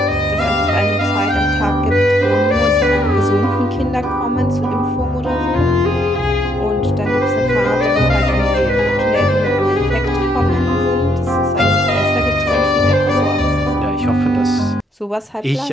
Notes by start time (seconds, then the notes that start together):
Already playing: D5
0.08 D2 D#5
0.39 B3 D4 G4 F5
0.69 G2 D#5
0.99 B3 D4 G4 F5
1.29 D2 G5
1.60 B3 D4 G4
1.91 G2 B4
2.21 B3 D4 G4 C5
2.51 D2 D5
2.81 B3 D4 G4 B4
2.92 G#4
2.98 G4
3.12 G2
3.43 B3 D4 F4
3.73 D2
4.03 B3 D4 G4
4.34 G1
4.63 B3 D4 G4
4.94 D2
5.24 B3 D4 D#4 F4
5.54 F1 F4
5.84 C4 F4 G#4
6.15 C2 G#4
6.44 C4 F4 G#4
6.75 G1
7.04 B3 D4 G4 B4
7.21 C5
7.36 B1
7.49 B4
7.64 B3 D4 G4 C5
7.81 D5
7.85 D5 D#5
7.89 D5
7.95 C2 D#5
8.10 F5
8.23 C4 D#4 G4 D#5
8.28 D5 D#5
8.34 D#5
8.38 D5
8.43 D5
8.54 G#1 C5
8.69 B4
8.79 G#4
8.85 C4 D#4 G4 B4
8.99 C5
9.15 G1 D5
9.29 C5
9.43 B3 D4 G4 B4
9.59 G4
9.75 C2 G#4
9.90 B4
10.05 B3 D4 G4 G#4
10.19 G4
10.37 F1
10.49 F4
10.66 C4 F4 G#4
10.97 F1
11.26 C4 F4 G4
11.58 G1 F5
11.86 B3 D4 G4 D#5
12.17 D2
12.47 B3 D4 G4 D5
12.55 C5
12.64 D5
12.77 G1
12.92 C5
13.06 B3 D4 G4 D5
13.22 D#5
13.37 D2 D5
13.66 B3 D4 G4
13.97 G1 B3
14.25 B3 D4 G4
14.56 G1 G#3